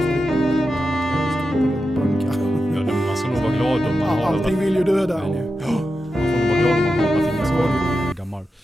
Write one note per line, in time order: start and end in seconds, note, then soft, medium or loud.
0.00 0.67 C2 medium
0.00 0.54 D#3 soft
0.00 0.30 F4 medium
0.28 0.67 G3 soft
0.28 0.67 C4 soft
0.28 0.69 D#4 medium
0.70 1.93 F2 medium
0.70 1.54 D4 medium
1.13 1.80 D#3 soft
1.52 1.93 G#3 soft
1.52 1.98 C4 medium
1.52 1.93 C4 soft
1.96 3.31 G2 soft
1.96 2.05 B3 medium
2.03 2.13 G#3 soft
2.12 2.90 B3 medium
2.41 2.85 G3 soft
2.87 3.31 G3 soft
2.87 3.35 D4 medium
2.87 3.31 F4 soft
3.34 6.11 C2 soft
3.34 4.73 D#4 medium
3.83 4.57 D#3 soft
4.30 5.04 G3 soft
4.76 5.52 D#4 soft
5.22 5.98 G3 soft
5.71 6.15 D#3 soft
6.15 7.36 C2 medium
6.15 7.01 F4 medium
6.57 7.24 D#3 medium
6.99 7.37 G3 soft
6.99 7.43 D#4 medium
6.99 7.37 D#4 soft
7.41 8.12 C2 medium
7.41 8.12 D4 medium
7.81 8.12 F3 soft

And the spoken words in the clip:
slipar eller något annat jävelskap eller bankar. Ja, nej, men man ska nog vara det glad om man all- har alla, Allting vill ju döda en Ja. ju. Man får nog vara glad om man har alla fingrar Så kvar det när man är gammal.